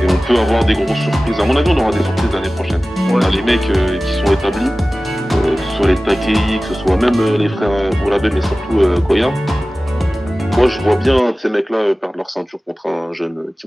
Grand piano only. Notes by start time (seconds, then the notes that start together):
Already playing: A3 D4 F#4 A4
0.35 A3 C#4 D4 F#4 A4
0.74 A3 C#4 D4 F#4 A4
1.66 A3 C#4 E4 F#4 A4
1.92 A3 C#4 E4 F#4 A4
2.05 A3 C#4 E4 F#4 B4
3.48 A3 B3 D4 E4 A4
4.52 B3 C#4 D4 E4 A4
4.92 B3 C#4 D4 E4 A4
5.57 A3 C#4 E4 G4 A4
6.09 A3 C#4 E4 G4 A4
6.22 A3 C#4 E4 G4 A4
7.92 C#4 D4 F#4 A4
8.31 C#4 D4 F#4 A4
8.70 C#4 D4 F#4 A4
9.09 C#4 D4 F#4 B4
9.61 C#4 D4 F#4 A4
10.00 C#4 E4 F#4 A4
10.39 C#4 E4 F#4 A4
10.79 C#4 E4 F#4 B4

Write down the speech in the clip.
et on peut avoir des grosses surprises. À mon avis, on aura des surprises l'année prochaine. On a les mecs euh, qui sont établis, euh, que ce soit les Takei, que ce soit même euh, les frères euh, Urabe, mais surtout euh, Koya. Ouais. Moi, je vois bien ces mecs-là euh, perdre leur ceinture contre un jeune euh, qui